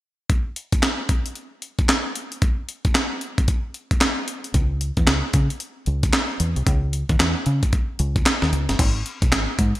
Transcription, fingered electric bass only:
4.54 C#2
4.97 E2
5.08 C#2
5.34 C#3
5.87 C#2
6.40 E2
6.56 C2
6.67 C#2
7.10 D#2
7.20 E2
7.46 C#3
8.00 C#2
8.42 D#2
8.53 C#2
8.69 G1
8.79 G#1
9.22 B1
9.32 G#1
9.59 G#2

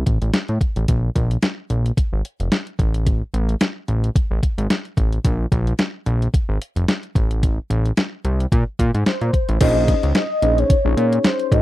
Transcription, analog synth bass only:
0.06 A1
0.22 A1
0.49 A2
0.76 A1
0.88 A#1
1.15 A#1
1.70 A#1
2.13 G#1
2.40 F1
2.79 A1
3.34 A1
3.88 A1
4.31 A1
4.58 G#1
4.97 A1
5.25 A#1
5.52 A#1
6.06 A#1
6.49 G#1
6.76 F1
7.15 A1
7.70 A1
8.25 C2
8.52 A#2
8.79 A#2
8.94 G#2
9.21 A#2
9.49 A1
9.61 A#1
10.03 C#2
10.42 A#1
10.85 A#1
10.97 A#2
11.52 A1

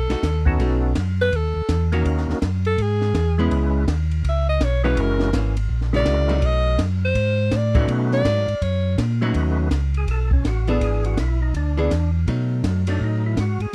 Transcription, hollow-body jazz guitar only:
0.10 A3 D#4 F#4
0.61 A3 D#4 F#4
1.93 D#3 A#3 C#4 F#4
3.39 G#3 B3 E4
4.84 E3 A#3 C#4
5.33 E3 A#3 C#4
6.29 F#3 A3 D#4
7.75 F#3 A3 D#4
8.25 F#3 A3 D#4
9.22 F#3 A3 D#4
10.68 E3 B3 D4 G#4
11.77 E3 B3 D4 G#4
12.28 F#3 A3 D#4
12.88 F#3 A3 D#4

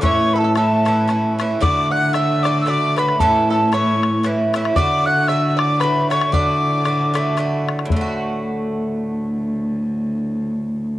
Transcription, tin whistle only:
0.03 C#6
0.33 B5
0.38 A5
0.56 A5
1.62 D6
1.92 F#6
2.13 E6
2.43 D6
2.61 E6
2.67 D6 E6
2.98 B5
3.20 A5
3.52 A5
3.74 C#6
4.76 D6
5.06 F#6
5.28 E6
5.58 D6
5.81 B5
6.11 C#6
6.33 D6

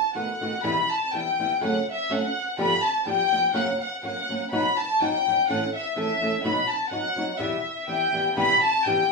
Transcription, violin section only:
Already playing: A5
0.16 F#5
0.64 B5
0.93 A5
1.14 G5
1.64 F#5
1.92 E5
2.11 F#5
2.61 B5
2.85 A5
3.08 G5
3.57 F#5
3.81 F#5
4.06 F#5
4.53 B5
4.79 A5
5.01 G5
5.50 F#5
5.77 E5
5.98 E5
6.47 B5
6.69 A5
6.90 F#5
7.40 E5
7.88 G5
8.39 B5
8.65 A5
8.86 G5

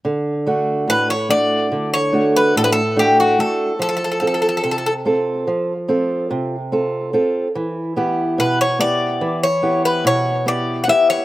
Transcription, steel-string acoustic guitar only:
0.05 D3
0.47 A3 D4 F#4
0.88 A2
1.29 A3 D4 F#4
1.72 D3
2.12 A3 D4 F#4
2.56 A2
2.96 A3 D4 F#4
3.38 A3 D4 F#4
3.79 F3
4.21 C4 F4 A4
4.64 C3
5.05 C4 F4 A4
5.47 F3
5.88 C4 F4 A4
6.31 C3
6.72 C4 F4 A4
7.13 C4 F4 A4
7.55 E3
7.97 B3 E4 G4
8.38 B2
8.79 B3 E4 G4
9.21 E3
9.62 B3 E4 G4
10.05 B2
10.46 B3 E4 G4
10.87 B3 E4 G4

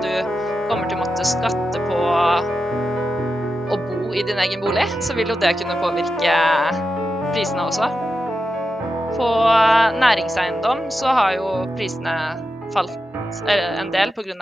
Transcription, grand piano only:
Already playing: D2 D3 B4 D5
0.00 F#4
0.24 B4
0.48 D5
0.71 E1 E2
0.98 B4
1.23 B2
1.48 F#4
1.73 D5
1.98 F#4
2.24 B4
2.48 D5
2.71 B2
2.96 B4
3.18 B2
3.43 F#4
3.67 D5
3.92 F#4
4.16 B4
4.40 D5
4.65 F1 F2
4.91 B4
5.16 F3
5.41 F4
5.66 C#5
5.92 F4
6.18 B4
6.44 C#5
6.69 F#2
6.96 A4
7.21 C#3
7.48 E4
7.74 C#5
8.01 E4
8.26 A4
8.54 C#5
8.79 E1 E2
9.08 A4
9.36 E3
9.63 E4
9.90 C#5
10.18 E4
10.46 A4
10.72 C#5
10.99 E2
11.26 G#4
11.53 B2
11.81 E4
12.07 E5
12.34 E4
12.61 G#4
12.88 E5
13.14 A1 A2
13.42 A4
13.69 E3
13.96 E4

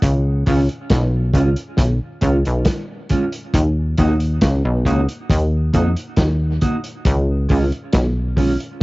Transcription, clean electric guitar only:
0.46 G#3 C#4 F4
1.34 G#3 C#4 F4
2.21 G#3 C#4 F4
3.10 G#3 C#4 F4
3.99 A#3 D#4 F#4
4.86 A#3 D#4 F#4
5.73 A#3 D#4 F#4
6.61 A#3 D#4 F#4
7.49 G#3 C#4 F4
8.36 G#3 C#4 F4

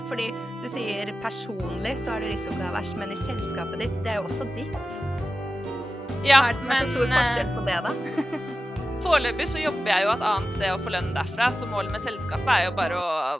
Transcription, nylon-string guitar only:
0.27 F#3 D4 E4 B4
0.71 F#3 D4 E4 B4
2.06 A3 E4 F#4 B4
3.23 G#3 D#4 G4 C5
3.85 G3 D4 F#4 B4
5.64 F#3 C#4 F4 A#4
5.81 G3 D4 F#4 B4
6.80 A3 D4 F4 B4
7.42 F#3 D4 E4 B4
7.88 F#3 D4 E4 B4
9.22 A3 E4 F#4 B4
10.38 G#3 D#4 G4 C5
11.01 G3 D4 F#4 B4
12.80 B3 D4 F#4 B4

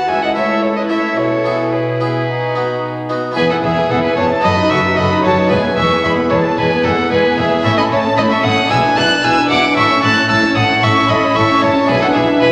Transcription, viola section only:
0.08 E4
2.27 D#4
3.36 B3
3.50 E4
3.63 B3
3.77 E4
3.90 B3
4.03 E4
4.16 B3
4.30 E4
4.44 F#4
4.57 D#4
4.71 F#4
4.85 D#4
4.98 F#4
5.11 D#4
5.24 F#4
5.37 D#4
5.51 G#3
5.64 B3
5.78 G#3
5.92 B3
6.05 G#3
6.18 B3
6.31 G#3
6.44 B3
6.57 G#3
6.71 B3
6.84 G#3
6.98 B3
7.11 G#3
7.24 B3
7.38 G#3
7.51 B3
7.64 A3
7.77 C#4
7.91 A3
8.04 C#4
8.17 A3
8.31 C#4
8.44 A3
8.58 C#4
8.70 E4
8.83 D4
8.96 E4
9.09 D4
9.23 E4
9.36 D4
9.50 E4
9.64 D4
9.77 E4
9.91 C#4
10.04 E4
10.17 C#4
10.30 E4
10.43 C#4
10.55 E4
10.68 C#4
10.82 E4
10.95 C#4
11.08 E4
11.22 C#4
11.35 E4
11.48 C#4
11.62 E4
11.75 C#4
11.88 E4
12.02 D4
12.15 E4
12.28 D4
12.41 E4

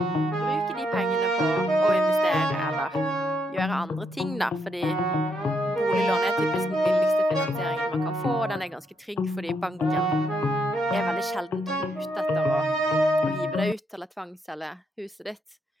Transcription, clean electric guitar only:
0.00 F3
0.15 D#3
0.93 F#3
1.40 D#3
1.57 F#3
1.88 F#3
2.33 D#3
2.50 C#3
2.95 D#3
3.58 F#3
3.90 D#3
4.20 F#3
4.51 F3
4.83 D#3
4.99 F3
5.14 D#3
5.45 C#3
5.93 F#3
6.38 D#3
6.54 F#3
6.86 F#3
7.30 D#3
7.48 C#3
7.93 D#3
8.24 C#3
8.55 muted clean electric guitar stroke
9.18 F#3
9.49 F3
9.81 D#3
9.97 F3
10.12 D#3
10.43 C#3
10.91 F#3
11.52 F#3
11.83 F#3
12.29 D#3
12.45 C#3
12.91 D#3
13.23 C#3
13.54 F#3

